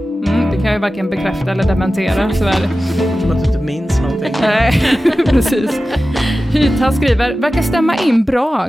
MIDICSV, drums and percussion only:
0, 0, Header, 1, 2, 480
1, 0, Start_track
1, 0, Tempo, 909091
1, 858, Time_signature, 4, 2, 24, 8
1, 4314, End_track
2, 0, Start_track
2, 0, Title_t, "Drums"
2, 137, Note_on_c, 9, 42, 68
2, 190, Note_off_c, 9, 42, 0
2, 617, Note_on_c, 9, 48, 61
2, 670, Note_off_c, 9, 48, 0
2, 746, Note_on_c, 9, 47, 73
2, 798, Note_off_c, 9, 47, 0
2, 857, Note_on_c, 9, 42, 83
2, 858, Note_on_c, 9, 36, 119
2, 910, Note_off_c, 9, 36, 0
2, 910, Note_off_c, 9, 42, 0
2, 1097, Note_on_c, 9, 42, 66
2, 1098, Note_on_c, 9, 36, 61
2, 1150, Note_off_c, 9, 36, 0
2, 1150, Note_off_c, 9, 42, 0
2, 1337, Note_on_c, 9, 39, 125
2, 1337, Note_on_c, 9, 42, 80
2, 1390, Note_off_c, 9, 39, 0
2, 1390, Note_off_c, 9, 42, 0
2, 1578, Note_on_c, 9, 42, 67
2, 1631, Note_off_c, 9, 42, 0
2, 1818, Note_on_c, 9, 36, 112
2, 1818, Note_on_c, 9, 42, 85
2, 1870, Note_off_c, 9, 36, 0
2, 1870, Note_off_c, 9, 42, 0
2, 2058, Note_on_c, 9, 36, 105
2, 2058, Note_on_c, 9, 42, 70
2, 2110, Note_off_c, 9, 36, 0
2, 2111, Note_off_c, 9, 42, 0
2, 2298, Note_on_c, 9, 39, 113
2, 2298, Note_on_c, 9, 42, 86
2, 2351, Note_off_c, 9, 39, 0
2, 2351, Note_off_c, 9, 42, 0
2, 2537, Note_on_c, 9, 42, 69
2, 2590, Note_off_c, 9, 42, 0
2, 2777, Note_on_c, 9, 42, 81
2, 2778, Note_on_c, 9, 36, 123
2, 2830, Note_off_c, 9, 42, 0
2, 2831, Note_off_c, 9, 36, 0
2, 3017, Note_on_c, 9, 42, 67
2, 3070, Note_off_c, 9, 42, 0
2, 3257, Note_on_c, 9, 39, 127
2, 3257, Note_on_c, 9, 42, 87
2, 3310, Note_off_c, 9, 39, 0
2, 3310, Note_off_c, 9, 42, 0
2, 3498, Note_on_c, 9, 36, 65
2, 3498, Note_on_c, 9, 42, 69
2, 3551, Note_off_c, 9, 36, 0
2, 3551, Note_off_c, 9, 42, 0
2, 3737, Note_on_c, 9, 42, 82
2, 3738, Note_on_c, 9, 36, 125
2, 3790, Note_off_c, 9, 42, 0
2, 3791, Note_off_c, 9, 36, 0
2, 3978, Note_on_c, 9, 42, 74
2, 4031, Note_off_c, 9, 42, 0
2, 4218, Note_on_c, 9, 39, 120
2, 4218, Note_on_c, 9, 42, 84
2, 4271, Note_off_c, 9, 39, 0
2, 4271, Note_off_c, 9, 42, 0
2, 4314, End_track
0, 0, End_of_file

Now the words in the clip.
Mm, det kan jag ju varken bekräfta eller dementera, så är det. Som att du inte minns någonting. Nej, precis. Hyta skriver, verkar stämma in bra.